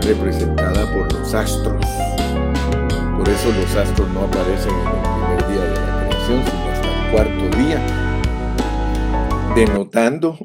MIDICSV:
0, 0, Header, 1, 7, 480
1, 0, Start_track
1, 0, Tempo, 714286
1, 743, Time_signature, 6, 3, 24, 8
1, 6565, End_track
2, 0, Start_track
2, 0, Title_t, "Grand piano"
2, 0, Program_c, 0, 0
2, 0, Control_c, 0, 64, 127
2, 0, Note_on_c, 0, 79, 102
2, 27, Note_on_c, 0, 53, 55
2, 28, Control_c, 0, 64, 0
2, 35, Note_on_c, 0, 55, 52
2, 39, Note_on_c, 0, 61, 63
2, 133, Control_c, 0, 64, 127
2, 358, Note_off_c, 0, 79, 0
2, 389, Note_on_c, 0, 75, 107
2, 719, Note_off_c, 0, 53, 0
2, 723, Note_off_c, 0, 55, 0
2, 725, Note_off_c, 0, 61, 0
2, 738, Note_on_c, 0, 55, 54
2, 741, Note_on_c, 0, 58, 50
2, 746, Note_on_c, 0, 60, 61
2, 752, Control_c, 0, 64, 0
2, 884, Control_c, 0, 64, 127
2, 1060, Note_off_c, 0, 55, 0
2, 1061, Note_off_c, 0, 58, 0
2, 1064, Note_off_c, 0, 60, 0
2, 1080, Note_off_c, 0, 75, 0
2, 1228, Note_on_c, 0, 79, 83
2, 1342, Note_on_c, 0, 77, 82
2, 1349, Note_off_c, 0, 79, 0
2, 1454, Note_off_c, 0, 77, 0
2, 1461, Note_on_c, 0, 53, 58
2, 1465, Note_on_c, 0, 77, 88
2, 1466, Note_on_c, 0, 56, 53
2, 1473, Control_c, 0, 64, 0
2, 1473, Note_on_c, 0, 59, 63
2, 1587, Note_on_c, 0, 73, 78
2, 1588, Note_off_c, 0, 77, 0
2, 1599, Control_c, 0, 64, 127
2, 1709, Note_off_c, 0, 73, 0
2, 1711, Note_on_c, 0, 71, 82
2, 1782, Note_off_c, 0, 53, 0
2, 1784, Note_off_c, 0, 56, 0
2, 1788, Note_off_c, 0, 59, 0
2, 1825, Note_on_c, 0, 68, 73
2, 1831, Note_off_c, 0, 71, 0
2, 2159, Note_off_c, 0, 68, 0
2, 2181, Note_on_c, 0, 66, 80
2, 2188, Note_on_c, 0, 69, 73
2, 2193, Control_c, 0, 64, 0
2, 2200, Note_on_c, 0, 72, 71
2, 2236, Note_off_c, 0, 72, 0
2, 2243, Note_on_c, 0, 73, 84
2, 2298, Control_c, 0, 64, 127
2, 2683, Note_off_c, 0, 66, 0
2, 2687, Note_off_c, 0, 69, 0
2, 2714, Note_off_c, 0, 73, 0
2, 2900, Note_on_c, 0, 66, 80
2, 2908, Note_on_c, 0, 69, 75
2, 2917, Note_on_c, 0, 72, 76
2, 2954, Note_off_c, 0, 72, 0
2, 2960, Note_on_c, 0, 73, 86
2, 3146, Note_off_c, 0, 69, 0
2, 3147, Note_on_c, 0, 83, 67
2, 3172, Note_off_c, 0, 73, 0
2, 3259, Note_off_c, 0, 83, 0
2, 3264, Note_on_c, 0, 85, 72
2, 3269, Note_on_c, 0, 76, 62
2, 3378, Note_off_c, 0, 85, 0
2, 3380, Note_off_c, 0, 76, 0
2, 3384, Note_on_c, 0, 81, 64
2, 3388, Note_on_c, 0, 73, 59
2, 3403, Note_off_c, 0, 66, 0
2, 3498, Note_off_c, 0, 81, 0
2, 3500, Note_off_c, 0, 73, 0
2, 3508, Note_on_c, 0, 78, 62
2, 3512, Note_on_c, 0, 69, 47
2, 3614, Note_off_c, 0, 69, 0
2, 3615, Note_on_c, 0, 66, 91
2, 3625, Note_on_c, 0, 69, 84
2, 3631, Control_c, 0, 64, 0
2, 3636, Note_on_c, 0, 74, 104
2, 3734, Note_off_c, 0, 78, 0
2, 3746, Control_c, 0, 64, 127
2, 4120, Note_off_c, 0, 66, 0
2, 4124, Note_off_c, 0, 69, 0
2, 4130, Note_off_c, 0, 74, 0
2, 4336, Note_on_c, 0, 66, 80
2, 4347, Note_on_c, 0, 69, 74
2, 4356, Note_on_c, 0, 74, 100
2, 4839, Note_off_c, 0, 66, 0
2, 4845, Note_off_c, 0, 69, 0
2, 4849, Note_off_c, 0, 74, 0
2, 5052, Note_on_c, 0, 63, 98
2, 5059, Note_on_c, 0, 66, 93
2, 5059, Note_on_c, 0, 69, 97
2, 5063, Note_on_c, 0, 71, 88
2, 5068, Control_c, 0, 64, 0
2, 5068, Note_on_c, 0, 78, 113
2, 5200, Control_c, 0, 64, 127
2, 5556, Note_off_c, 0, 63, 0
2, 5560, Note_off_c, 0, 66, 0
2, 5560, Note_off_c, 0, 69, 0
2, 5562, Note_off_c, 0, 71, 0
2, 5564, Note_off_c, 0, 78, 0
2, 5766, Note_on_c, 0, 61, 66
2, 5769, Note_on_c, 0, 66, 76
2, 5774, Note_on_c, 0, 69, 76
2, 5777, Note_on_c, 0, 71, 79
2, 5780, Note_on_c, 0, 80, 96
2, 5809, Note_on_c, 0, 63, 91
2, 5816, Note_off_c, 0, 61, 0
2, 6019, Note_off_c, 0, 80, 0
2, 6136, Note_on_c, 0, 81, 63
2, 6140, Note_on_c, 0, 73, 56
2, 6251, Note_off_c, 0, 81, 0
2, 6253, Note_off_c, 0, 73, 0
2, 6257, Note_on_c, 0, 85, 75
2, 6274, Note_off_c, 0, 66, 0
2, 6276, Note_off_c, 0, 69, 0
2, 6278, Note_off_c, 0, 71, 0
2, 6294, Note_off_c, 0, 63, 0
2, 6371, Note_off_c, 0, 85, 0
2, 6386, Note_on_c, 0, 83, 67
2, 6387, Note_on_c, 0, 75, 52
2, 6496, Note_on_c, 0, 68, 95
2, 6500, Note_on_c, 0, 52, 79
2, 6503, Note_on_c, 0, 71, 88
2, 6507, Control_c, 0, 64, 0
2, 6509, Note_on_c, 0, 74, 79
2, 6547, Note_off_c, 0, 74, 0
2, 6565, Note_off_c, 0, 52, 0
2, 6565, Note_off_c, 0, 68, 0
2, 6565, Note_off_c, 0, 71, 0
2, 6565, Note_off_c, 0, 75, 0
2, 6565, Note_off_c, 0, 83, 0
2, 6565, End_track
3, 0, Start_track
3, 0, Title_t, "Clean electric guitar"
3, 0, Program_c, 1, 27
3, 4109, Note_on_c, 1, 71, 74
3, 4240, Note_off_c, 1, 71, 0
3, 4240, Note_on_c, 1, 69, 86
3, 4345, Note_off_c, 1, 69, 0
3, 4351, Note_on_c, 1, 68, 88
3, 4471, Note_off_c, 1, 68, 0
3, 4471, Note_on_c, 1, 66, 92
3, 4581, Note_off_c, 1, 66, 0
3, 4595, Note_on_c, 1, 64, 87
3, 4703, Note_off_c, 1, 64, 0
3, 4712, Note_on_c, 1, 62, 70
3, 5048, Note_off_c, 1, 62, 0
3, 6565, End_track
4, 0, Start_track
4, 0, Title_t, "French horn section"
4, 0, Program_c, 2, 60
4, 18, Note_on_c, 2, 70, 64
4, 20, Note_on_c, 2, 67, 65
4, 23, Note_on_c, 2, 63, 67
4, 25, Note_on_c, 2, 73, 80
4, 730, Note_off_c, 2, 63, 0
4, 734, Note_off_c, 2, 70, 0
4, 737, Note_off_c, 2, 73, 0
4, 738, Note_on_c, 2, 63, 70
4, 741, Note_on_c, 2, 72, 75
4, 1448, Note_off_c, 2, 67, 0
4, 1454, Note_off_c, 2, 63, 0
4, 1455, Note_off_c, 2, 72, 0
4, 1462, Note_on_c, 2, 61, 68
4, 1463, Note_on_c, 2, 65, 60
4, 1464, Note_on_c, 2, 71, 80
4, 2176, Note_off_c, 2, 61, 0
4, 2176, Note_off_c, 2, 65, 0
4, 2177, Note_off_c, 2, 71, 0
4, 6565, End_track
5, 0, Start_track
5, 0, Title_t, "Tonewheel organ"
5, 0, Program_c, 3, 16
5, 0, Note_on_c, 3, 51, 57
5, 26, Note_on_c, 3, 61, 58
5, 29, Note_on_c, 3, 58, 58
5, 30, Note_on_c, 3, 67, 72
5, 738, Note_off_c, 3, 61, 0
5, 739, Note_off_c, 3, 58, 0
5, 753, Note_on_c, 3, 55, 56
5, 754, Note_on_c, 3, 60, 53
5, 1441, Note_off_c, 3, 51, 0
5, 1453, Note_off_c, 3, 67, 0
5, 1461, Note_off_c, 3, 55, 0
5, 1462, Note_off_c, 3, 60, 0
5, 1464, Note_on_c, 3, 61, 57
5, 1468, Note_on_c, 3, 53, 64
5, 1468, Note_on_c, 3, 59, 65
5, 1472, Note_on_c, 3, 68, 71
5, 2177, Note_off_c, 3, 61, 0
5, 2179, Note_off_c, 3, 53, 0
5, 2179, Note_off_c, 3, 59, 0
5, 2181, Note_off_c, 3, 68, 0
5, 2182, Note_on_c, 3, 69, 68
5, 2186, Note_on_c, 3, 61, 56
5, 2190, Note_on_c, 3, 54, 57
5, 2193, Note_on_c, 3, 57, 58
5, 3610, Note_off_c, 3, 61, 0
5, 3620, Note_on_c, 3, 62, 56
5, 5038, Note_off_c, 3, 57, 0
5, 5045, Note_off_c, 3, 62, 0
5, 5070, Note_on_c, 3, 63, 61
5, 5074, Note_on_c, 3, 59, 62
5, 6469, Note_off_c, 3, 69, 0
5, 6473, Note_off_c, 3, 54, 0
5, 6487, Note_off_c, 3, 63, 0
5, 6496, Note_on_c, 3, 52, 65
5, 6502, Note_on_c, 3, 68, 76
5, 6503, Note_on_c, 3, 56, 57
5, 6565, Note_off_c, 3, 52, 0
5, 6565, Note_off_c, 3, 56, 0
5, 6565, Note_off_c, 3, 59, 0
5, 6565, Note_off_c, 3, 68, 0
5, 6565, End_track
6, 0, Start_track
6, 0, Title_t, "Fingered electric bass"
6, 0, Program_c, 4, 33
6, 19, Note_on_c, 4, 39, 95
6, 474, Note_off_c, 4, 39, 0
6, 507, Note_on_c, 4, 31, 80
6, 726, Note_off_c, 4, 31, 0
6, 739, Note_on_c, 4, 32, 96
6, 1435, Note_off_c, 4, 32, 0
6, 1468, Note_on_c, 4, 37, 99
6, 1919, Note_off_c, 4, 37, 0
6, 1952, Note_on_c, 4, 29, 90
6, 2169, Note_off_c, 4, 29, 0
6, 2190, Note_on_c, 4, 30, 96
6, 2640, Note_off_c, 4, 30, 0
6, 2670, Note_on_c, 4, 28, 80
6, 3360, Note_off_c, 4, 28, 0
6, 3385, Note_on_c, 4, 28, 88
6, 3605, Note_off_c, 4, 28, 0
6, 3625, Note_on_c, 4, 30, 85
6, 4076, Note_off_c, 4, 30, 0
6, 4101, Note_on_c, 4, 28, 96
6, 4794, Note_off_c, 4, 28, 0
6, 4827, Note_on_c, 4, 28, 99
6, 5045, Note_off_c, 4, 28, 0
6, 5059, Note_on_c, 4, 30, 101
6, 5512, Note_off_c, 4, 30, 0
6, 5536, Note_on_c, 4, 32, 89
6, 6229, Note_off_c, 4, 32, 0
6, 6249, Note_on_c, 4, 30, 86
6, 6473, Note_off_c, 4, 30, 0
6, 6495, Note_on_c, 4, 28, 104
6, 6565, Note_off_c, 4, 28, 0
6, 6565, End_track
7, 0, Start_track
7, 0, Title_t, "Drums"
7, 12, Note_on_c, 9, 54, 85
7, 17, Note_on_c, 9, 42, 79
7, 27, Note_on_c, 9, 38, 90
7, 80, Note_off_c, 9, 54, 0
7, 84, Note_off_c, 9, 42, 0
7, 94, Note_off_c, 9, 38, 0
7, 264, Note_on_c, 9, 42, 49
7, 331, Note_off_c, 9, 42, 0
7, 498, Note_on_c, 9, 54, 46
7, 501, Note_on_c, 9, 42, 43
7, 507, Note_on_c, 9, 36, 69
7, 566, Note_off_c, 9, 54, 0
7, 568, Note_off_c, 9, 42, 0
7, 574, Note_off_c, 9, 36, 0
7, 738, Note_on_c, 9, 54, 52
7, 742, Note_on_c, 9, 36, 91
7, 742, Note_on_c, 9, 42, 81
7, 805, Note_off_c, 9, 54, 0
7, 809, Note_off_c, 9, 36, 0
7, 809, Note_off_c, 9, 42, 0
7, 982, Note_on_c, 9, 42, 54
7, 987, Note_on_c, 9, 54, 50
7, 1049, Note_off_c, 9, 42, 0
7, 1054, Note_off_c, 9, 54, 0
7, 1226, Note_on_c, 9, 36, 94
7, 1231, Note_on_c, 9, 42, 58
7, 1294, Note_off_c, 9, 36, 0
7, 1298, Note_off_c, 9, 42, 0
7, 1464, Note_on_c, 9, 54, 85
7, 1473, Note_on_c, 9, 38, 52
7, 1531, Note_off_c, 9, 54, 0
7, 1540, Note_off_c, 9, 38, 0
7, 1712, Note_on_c, 9, 38, 71
7, 1779, Note_off_c, 9, 38, 0
7, 1830, Note_on_c, 9, 45, 73
7, 1897, Note_off_c, 9, 45, 0
7, 1947, Note_on_c, 9, 43, 80
7, 1951, Note_on_c, 9, 54, 46
7, 2014, Note_off_c, 9, 43, 0
7, 2018, Note_off_c, 9, 54, 0
7, 2189, Note_on_c, 9, 36, 96
7, 2193, Note_on_c, 9, 49, 95
7, 2256, Note_off_c, 9, 36, 0
7, 2260, Note_off_c, 9, 49, 0
7, 2433, Note_on_c, 9, 51, 41
7, 2500, Note_off_c, 9, 51, 0
7, 2670, Note_on_c, 9, 36, 102
7, 2675, Note_on_c, 9, 51, 48
7, 2738, Note_off_c, 9, 36, 0
7, 2742, Note_off_c, 9, 51, 0
7, 2908, Note_on_c, 9, 51, 70
7, 2918, Note_on_c, 9, 38, 104
7, 2975, Note_off_c, 9, 51, 0
7, 2985, Note_off_c, 9, 38, 0
7, 3154, Note_on_c, 9, 51, 45
7, 3221, Note_off_c, 9, 51, 0
7, 3391, Note_on_c, 9, 51, 41
7, 3458, Note_off_c, 9, 51, 0
7, 3627, Note_on_c, 9, 36, 98
7, 3630, Note_on_c, 9, 51, 70
7, 3695, Note_off_c, 9, 36, 0
7, 3697, Note_off_c, 9, 51, 0
7, 3868, Note_on_c, 9, 51, 44
7, 3935, Note_off_c, 9, 51, 0
7, 4113, Note_on_c, 9, 51, 49
7, 4180, Note_off_c, 9, 51, 0
7, 4343, Note_on_c, 9, 51, 69
7, 4353, Note_on_c, 9, 38, 102
7, 4410, Note_off_c, 9, 51, 0
7, 4420, Note_off_c, 9, 38, 0
7, 4589, Note_on_c, 9, 51, 44
7, 4656, Note_off_c, 9, 51, 0
7, 4818, Note_on_c, 9, 51, 38
7, 4825, Note_on_c, 9, 36, 68
7, 4885, Note_off_c, 9, 51, 0
7, 4892, Note_off_c, 9, 36, 0
7, 5055, Note_on_c, 9, 51, 75
7, 5059, Note_on_c, 9, 36, 96
7, 5123, Note_off_c, 9, 51, 0
7, 5126, Note_off_c, 9, 36, 0
7, 5296, Note_on_c, 9, 51, 49
7, 5363, Note_off_c, 9, 51, 0
7, 5537, Note_on_c, 9, 36, 109
7, 5540, Note_on_c, 9, 51, 51
7, 5604, Note_off_c, 9, 36, 0
7, 5607, Note_off_c, 9, 51, 0
7, 5767, Note_on_c, 9, 51, 66
7, 5777, Note_on_c, 9, 38, 95
7, 5834, Note_off_c, 9, 51, 0
7, 5844, Note_off_c, 9, 38, 0
7, 6013, Note_on_c, 9, 51, 44
7, 6080, Note_off_c, 9, 51, 0
7, 6252, Note_on_c, 9, 51, 40
7, 6319, Note_off_c, 9, 51, 0
7, 6496, Note_on_c, 9, 36, 98
7, 6499, Note_on_c, 9, 51, 71
7, 6563, Note_off_c, 9, 36, 0
7, 6565, Note_off_c, 9, 51, 0
7, 6565, End_track
0, 0, End_of_file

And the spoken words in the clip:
representada por los astros. Por eso los astros no aparecen en el primer día de la creación, sino hasta el cuarto día, denotando